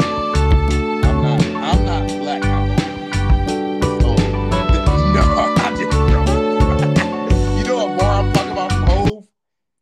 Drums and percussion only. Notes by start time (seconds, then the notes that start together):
0.00 snare, closed hi-hat
0.35 closed hi-hat
0.51 kick, low conga
0.68 closed hi-hat, muted conga
1.03 kick, closed hi-hat, muted conga, low conga
1.38 snare, closed hi-hat, high conga
1.72 kick, closed hi-hat, high conga
2.08 closed hi-hat, muted conga
2.43 closed hi-hat
2.78 snare, closed hi-hat, high conga
3.13 closed hi-hat
3.30 kick
3.47 closed hi-hat, muted conga
3.82 closed hi-hat, muted conga, low conga
4.00 kick, closed hi-hat
4.17 snare, closed hi-hat, high conga
4.51 closed hi-hat, high conga
4.69 kick
4.86 kick, closed hi-hat, muted conga
5.21 kick, closed hi-hat
5.56 snare, closed hi-hat, high conga
5.91 closed hi-hat
6.08 kick, snare, low conga
6.26 closed hi-hat, muted conga
6.60 kick, closed hi-hat, muted conga, low conga
6.79 closed hi-hat
6.96 snare, closed hi-hat, high conga
7.30 kick, open hi-hat, high conga
7.65 closed hi-hat
7.99 closed hi-hat
8.35 snare, closed hi-hat, high conga
8.70 closed hi-hat
8.87 kick, snare
9.05 snare, muted conga